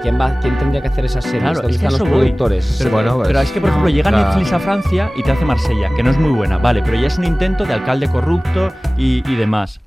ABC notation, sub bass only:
X:1
M:4/4
L:1/16
Q:"Swing 16ths" 1/4=75
K:Bm
V:1 name="Sub bass" clef=bass
B,,,4 F,,,2 z2 E,,2 E,, z B,,,2 z2 | B,,, z D,, B,,, D,,2 z2 E,, z B,,, D,, C,,2 F,,, z | B,,,4 F,,,2 z2 E,,2 E,, z B,,,2 z2 |]